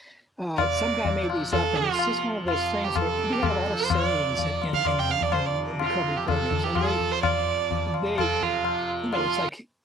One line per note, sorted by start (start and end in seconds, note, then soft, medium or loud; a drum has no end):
0.57 3.06 C3 medium
0.57 1.25 D5 medium
0.57 tabla na medium
0.57 tabla ge medium
1.05 tabla tin medium
1.05 tabla ge medium
1.22 1.82 F3 medium
1.30 tabla na medium
1.52 1.77 A4 medium
1.52 tabla na medium
1.52 tabla ge medium
1.76 2.24 F4 medium
1.76 tabla ge soft
1.82 3.68 F3 medium
1.99 tabla na medium
2.43 4.93 F2 medium
2.48 2.86 F4 medium
2.48 tabla na medium
2.84 2.98 G4 medium
2.96 3.34 A4 medium
2.96 tabla na medium
2.96 tabla ge medium
3.06 5.54 C3 medium
3.19 tabla te medium
3.32 3.46 G4 medium
3.43 3.82 A4 medium
3.43 tabla na medium
3.43 tabla ge medium
3.66 4.31 F3 soft
3.66 tabla te medium
3.80 3.91 C5 medium
3.90 4.58 D5 medium
3.90 tabla na loud
3.90 tabla ge medium
4.31 6.17 F3 medium
4.38 tabla tin medium
4.38 tabla ge medium
4.62 tabla na medium
4.73 4.88 F5 medium
4.73 tabla ke soft
4.85 5.00 D5 medium
4.85 tabla na medium
4.85 tabla ge medium
4.94 7.40 F2 medium
4.99 5.12 G5 medium
5.10 5.24 F5 medium
5.10 tabla te medium
5.21 5.35 D5 medium
5.21 tabla ge soft
5.32 5.47 C5 medium
5.32 tabla na medium
5.46 5.57 D5 medium
5.54 8.02 C3 medium
5.79 6.18 F4 medium
5.79 tabla na medium
6.17 6.78 F3 medium
6.17 6.28 G4 medium
6.28 6.65 A4 medium
6.28 tabla na medium
6.28 tabla ge medium
6.51 tabla ge soft
6.64 6.77 G4 medium
6.75 8.63 F3 medium
6.75 7.13 A4 medium
6.75 tabla na medium
6.75 tabla ge medium
7.00 tabla ge soft
7.11 7.22 C5 loud
7.22 7.90 D5 medium
7.22 tabla na loud
7.22 tabla ge medium
7.40 9.49 F2 medium
7.71 tabla tin medium
7.71 tabla ge medium
7.94 tabla na medium
8.02 9.49 C3 medium
8.18 8.44 A4 medium
8.18 tabla na medium
8.18 tabla ge medium
8.41 8.89 F4 medium
8.41 tabla ge soft
8.63 9.24 F3 medium
8.63 tabla na medium
9.13 9.49 F4 medium
9.13 tabla na medium
9.24 9.49 F3 medium
9.37 tabla na medium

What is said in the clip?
Uh, some guy made these up, and it's just one of those things where we have a lot of sayings in in in, in recovery programs, and they they you know it's like